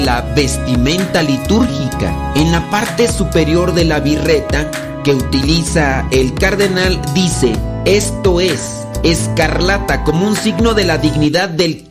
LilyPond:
<<
  \new Staff \with { instrumentName = "Analog synth pad" } { \time 4/4 \key cis \minor \tempo 4 = 64 <cis'' gis'' b'' dis'''>1~ | <cis'' gis'' b'' dis'''>1 | <c' g' a''>1 | }
  \new Staff \with { instrumentName = "Soft synth lead" } { \time 4/4 \key cis \minor e''8 dis''4. gis''4 e''4 | dis''2 r4 fis''4 | e''8 d''4. g''4 e''4 | }
  \new Staff \with { instrumentName = "Tine electric piano" } { \time 4/4 \key cis \minor <cis b cis' e' cis''>1 | <cis cis' dis' e' cis''>2~ <cis cis' dis' e' cis''>8 <cis cis' dis' e' b'>4. | <a, a c' g' b'>1 | }
  \new Staff \with { instrumentName = "Steel-string acoustic guitar" } { \time 4/4 \key cis \minor <cis e b>4 b4 e4 <e b>4 | <cis dis'>4 b4 e4 <e b dis'>8 dis'8 | <a b'>4 g'4 c'4 <c' g' b'>8 a'16 b'16 | }
  \new Staff \with { instrumentName = "Analog synth bass" } { \clef bass \time 4/4 \key cis \minor cis,8. dis,16 r8 dis,16 cis16 cis,8 cis,16 r8 b,,16 d,8 | cis,8. dis,16 r8 dis,16 cis16 cis,8 dis,16 r16 cis,16 cis,16 r16 ais,,16 | a,,8. b,,16 r8 b,,16 a,16 a,,8 a,,16 r8 g,,16 ais,,8 | }
  \new DrumStaff \with { instrumentName = "Drums" } \drummode { \time 4/4 <hh bd>8 hh16 bd16 <hc hh>8 hh8 hh8 hh8 <hc hh>16 bd16 hh8 | <hh bd>8 hh16 bd16 <hc hh>8 hh16 bd16 hh8 <hh bd>16 bd16 <hc hh>16 bd16 hho8 | <hh bd>8 hh16 bd16 <hc hh>8 hh8 hh8 hh8 <hc hh>16 bd16 hh8 | }
>>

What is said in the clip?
la vestimenta litúrgica. En la parte superior de la birreta que utiliza el cardenal dice, esto es escarlata como un signo de la dignidad del